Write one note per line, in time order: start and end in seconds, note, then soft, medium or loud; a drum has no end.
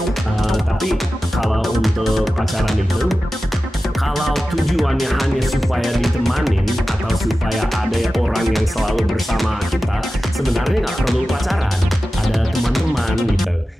0.07 0.14 G1 medium
0.07 0.11 C4 loud
0.07 closed hi-hat medium
0.07 high bongo medium
0.17 0.22 G#3 medium
0.17 kick loud
0.17 clap loud
0.17 closed hi-hat medium
0.28 0.32 F3 medium
0.28 high bongo soft
0.38 0.45 G1 medium
0.38 0.43 F3 medium
0.38 closed hi-hat medium
0.44 closed hi-hat medium
0.49 0.56 G1 medium
0.49 0.55 G3 loud
0.49 closed hi-hat medium
0.54 closed hi-hat medium
0.59 0.62 F3 medium
0.59 kick loud
0.59 closed hi-hat medium
0.70 0.77 F1 medium
0.70 0.76 F3 medium
0.70 high bongo soft
0.80 0.85 C4 medium
0.80 open hi-hat loud
0.91 0.98 F1 medium
0.91 0.93 F3 medium
0.91 closed hi-hat medium
0.91 high bongo medium
1.01 1.08 F3 medium
1.01 kick loud
1.01 clap loud
1.01 closed hi-hat medium
1.12 1.16 C4 medium
1.12 high bongo soft
1.22 1.29 F2 loud
1.22 1.25 F3 medium
1.22 open hi-hat medium
1.33 1.40 C2 medium
1.33 1.39 F3 medium
1.33 closed hi-hat medium
1.43 1.48 C4 medium
1.43 kick loud
1.43 closed hi-hat medium
1.43 high bongo soft
1.54 1.61 C2 medium
1.54 1.56 F3 medium
1.64 1.71 F3 medium
1.64 open hi-hat loud
1.64 high bongo medium
1.75 1.82 C2 medium
1.75 1.79 C4 medium
1.75 closed hi-hat medium
1.85 1.88 F3 medium
1.85 kick loud
1.85 clap loud
1.85 closed hi-hat medium
1.85 high bongo soft
1.96 2.02 F3 medium
2.06 2.13 F1 medium
2.06 2.11 C4 medium
2.06 open hi-hat loud
2.17 2.24 F1 medium
2.17 2.19 F3 medium
2.17 closed hi-hat medium
2.17 high bongo soft
2.27 2.34 F3 medium
2.27 kick loud
2.27 closed hi-hat medium
2.38 2.45 F2 medium
2.38 2.42 C4 medium
2.38 high bongo medium
2.48 2.51 F3 medium
2.48 open hi-hat loud
2.59 2.66 F1 medium
2.59 2.65 F3 medium
2.59 clap soft
2.59 closed hi-hat medium
2.59 high bongo soft
2.69 2.73 C4 medium
2.69 kick loud
2.69 clap loud
2.69 closed hi-hat medium
2.80 2.82 F3 medium
2.90 2.97 F2 loud
2.90 2.97 F3 medium
2.90 open hi-hat loud
2.90 high bongo soft
3.01 3.07 C2 medium
3.01 3.05 C4 medium
3.01 closed hi-hat medium
3.11 3.14 F3 medium
3.11 kick loud
3.11 closed hi-hat medium
3.11 high bongo medium
3.21 3.28 F1 medium
3.21 3.28 F3 medium
3.32 3.36 C4 medium
3.32 open hi-hat loud
3.32 high bongo soft
3.42 3.49 F1 medium
3.42 3.45 F3 medium
3.42 closed hi-hat medium
3.53 3.60 F3 medium
3.53 kick loud
3.53 clap loud
3.53 closed hi-hat medium
3.63 3.68 C4 medium
3.63 high bongo soft
3.74 3.81 G#1 loud
3.74 3.77 F3 medium
3.74 open hi-hat loud
3.84 3.91 G#1 medium
3.84 3.91 F3 medium
3.84 closed hi-hat medium
3.84 high bongo medium
3.95 3.99 C4 medium
3.95 kick loud
3.95 closed hi-hat medium
4.05 4.12 F1 medium
4.05 4.08 F3 medium
4.05 high bongo soft
4.16 4.23 F3 medium
4.16 open hi-hat loud
4.26 4.33 F1 medium
4.26 4.31 C4 medium
4.26 closed hi-hat medium
4.37 4.40 F3 medium
4.37 kick loud
4.37 clap loud
4.37 closed hi-hat medium
4.37 high bongo soft
4.47 4.54 F3 medium
4.58 4.65 F2 loud
4.58 4.62 C4 medium
4.58 open hi-hat loud
4.58 high bongo medium
4.68 4.75 C2 medium
4.68 4.71 F3 medium
4.68 closed hi-hat medium
4.79 4.85 F3 medium
4.79 kick loud
4.79 closed hi-hat medium
4.79 high bongo soft
4.89 4.96 C2 medium
4.89 4.94 C4 medium
5.00 5.03 F3 medium
5.00 open hi-hat loud
5.10 5.17 C2 medium
5.10 5.17 F3 medium
5.10 closed hi-hat medium
5.10 high bongo soft
5.21 5.25 C4 medium
5.21 kick loud
5.21 clap loud
5.21 closed hi-hat medium
5.31 5.34 F3 medium
5.31 high bongo medium
5.42 5.49 F1 medium
5.42 5.48 F3 medium
5.42 open hi-hat loud
5.52 5.59 F1 medium
5.52 5.57 C4 medium
5.52 closed hi-hat medium
5.52 high bongo soft
5.63 5.65 F3 medium
5.63 kick loud
5.63 closed hi-hat medium
5.73 5.80 F2 medium
5.73 5.80 F3 medium
5.84 5.88 C4 medium
5.84 open hi-hat loud
5.84 high bongo soft
5.94 6.01 F1 medium
5.94 5.97 F3 medium
5.94 clap soft
5.94 closed hi-hat medium
6.05 6.11 F3 medium
6.05 kick loud
6.05 clap loud
6.05 closed hi-hat medium
6.05 high bongo medium
6.15 6.20 C4 medium
6.26 6.33 F2 loud
6.26 6.28 F3 medium
6.26 open hi-hat loud
6.26 high bongo soft
6.36 6.43 C2 medium
6.36 6.43 F3 medium
6.36 closed hi-hat medium
6.47 6.51 C4 medium
6.47 kick loud
6.47 closed hi-hat medium
6.57 6.64 F1 medium
6.57 6.60 F3 medium
6.57 high bongo soft
6.68 6.72 G3 medium
6.68 open hi-hat loud
6.78 6.85 F1 medium
6.78 6.81 F3 loud
6.78 closed hi-hat medium
6.78 high bongo medium
6.89 6.95 F3 medium
6.89 kick loud
6.89 clap loud
6.89 closed hi-hat medium
6.99 7.04 G3 loud
6.99 high bongo soft
7.10 7.17 A#1 loud
7.10 7.16 F3 loud
7.10 open hi-hat loud
7.20 7.27 A#1 medium
7.20 7.25 G3 medium
7.20 closed hi-hat medium
7.31 7.33 F3 medium
7.31 kick loud
7.31 closed hi-hat medium
7.41 7.48 F1 medium
7.41 7.48 F3 medium
7.41 high bongo soft
7.52 7.56 C4 medium
7.52 open hi-hat loud
7.62 7.69 F1 medium
7.62 7.65 F3 medium
7.62 closed hi-hat medium
7.62 high bongo medium
7.73 7.79 F3 medium
7.73 kick loud
7.73 clap loud
7.73 closed hi-hat medium
7.83 7.87 C4 medium
7.83 high bongo soft
7.94 8.01 F2 loud
7.94 7.96 F3 medium
7.94 open hi-hat loud
8.04 8.11 C2 medium
8.04 8.11 F3 medium
8.04 closed hi-hat medium
8.15 8.19 C4 medium
8.15 kick loud
8.15 closed hi-hat medium
8.15 high bongo soft
8.25 8.32 C2 medium
8.25 8.28 F3 medium
8.36 8.42 F3 medium
8.36 open hi-hat loud
8.36 high bongo medium
8.46 8.53 C2 medium
8.46 8.50 C4 medium
8.46 closed hi-hat medium
8.57 8.59 F3 medium
8.57 kick loud
8.57 clap loud
8.57 closed hi-hat medium
8.57 high bongo soft
8.67 8.74 F3 medium
8.78 8.84 F1 medium
8.78 8.82 C4 medium
8.78 open hi-hat medium
8.88 8.95 F1 medium
8.88 8.91 F3 medium
8.88 closed hi-hat medium
8.88 high bongo soft
8.98 9.05 F3 medium
8.98 kick loud
8.98 closed hi-hat medium
9.09 9.16 F2 medium
9.09 9.13 C4 medium
9.09 high bongo medium
9.19 9.22 F3 medium
9.19 open hi-hat loud
9.30 9.37 F1 medium
9.30 9.37 F3 medium
9.30 clap soft
9.30 closed hi-hat medium
9.30 high bongo soft
9.40 9.45 C4 medium
9.40 kick loud
9.40 clap loud
9.40 closed hi-hat medium
9.51 9.54 F3 medium
9.61 9.68 F2 loud
9.61 9.68 F3 medium
9.61 open hi-hat loud
9.61 high bongo soft
9.72 9.79 C2 medium
9.72 9.76 C4 medium
9.72 closed hi-hat medium
9.82 9.85 F3 medium
9.82 kick loud
9.82 closed hi-hat medium
9.82 high bongo medium
9.93 10.00 F1 medium
9.93 9.99 F3 medium
10.03 10.08 C4 medium
10.03 open hi-hat loud
10.03 high bongo soft
10.14 10.21 F1 medium
10.14 10.16 F3 medium
10.14 closed hi-hat medium
10.24 10.31 F3 medium
10.24 kick loud
10.24 clap loud
10.24 closed hi-hat medium
10.35 10.39 C4 medium
10.35 high bongo soft
10.45 10.52 G#1 medium
10.45 10.48 F3 medium
10.45 open hi-hat medium
10.56 10.63 G#1 medium
10.56 10.62 F3 medium
10.56 closed hi-hat medium
10.56 high bongo medium
10.66 10.71 C4 medium
10.66 kick loud
10.66 closed hi-hat medium
10.77 10.84 F1 medium
10.77 10.79 F3 medium
10.77 high bongo soft
10.87 10.94 F3 medium
10.87 open hi-hat loud
10.98 11.05 F1 medium
10.98 11.02 C4 medium
10.98 closed hi-hat medium
11.08 11.11 F3 medium
11.08 kick loud
11.08 clap loud
11.08 closed hi-hat medium
11.08 high bongo soft
11.19 11.25 F3 medium
11.29 11.36 F2 loud
11.29 11.34 C4 medium
11.29 open hi-hat medium
11.29 high bongo medium
11.40 11.47 C2 medium
11.40 11.42 F3 medium
11.40 closed hi-hat medium
11.50 11.57 F3 medium
11.50 kick loud
11.50 closed hi-hat medium
11.50 high bongo soft
11.61 11.68 C2 medium
11.61 11.65 C4 medium
11.71 11.74 F3 medium
11.71 open hi-hat loud
11.82 11.89 C2 medium
11.82 11.88 F3 medium
11.82 closed hi-hat medium
11.82 high bongo soft
11.92 11.97 C4 medium
11.92 kick loud
11.92 clap loud
11.92 closed hi-hat medium
12.03 12.05 F3 medium
12.03 high bongo medium
12.13 12.20 F1 loud
12.13 12.20 F3 medium
12.13 open hi-hat medium
12.24 12.31 F1 medium
12.24 12.28 C4 medium
12.24 closed hi-hat medium
12.24 high bongo soft
12.34 12.37 F3 medium
12.34 kick loud
12.34 closed hi-hat medium
12.45 12.52 F2 medium
12.45 12.51 F3 medium
12.55 12.60 C4 medium
12.55 open hi-hat loud
12.55 high bongo soft
12.66 12.73 F1 medium
12.66 12.68 F3 medium
12.66 clap soft
12.66 closed hi-hat medium
12.76 12.83 F3 medium
12.76 kick loud
12.76 clap loud
12.76 closed hi-hat medium
12.76 high bongo medium
12.87 12.91 C4 medium
12.97 13.04 F2 loud
12.97 13.00 F3 medium
12.97 open hi-hat loud
12.97 high bongo soft
13.08 13.15 C2 medium
13.08 13.14 F3 medium
13.08 closed hi-hat medium
13.18 13.22 C4 medium
13.18 closed hi-hat medium
13.29 13.35 F1 medium
13.29 13.31 F3 medium
13.29 high bongo soft
13.39 13.45 F3 loud
13.39 open hi-hat loud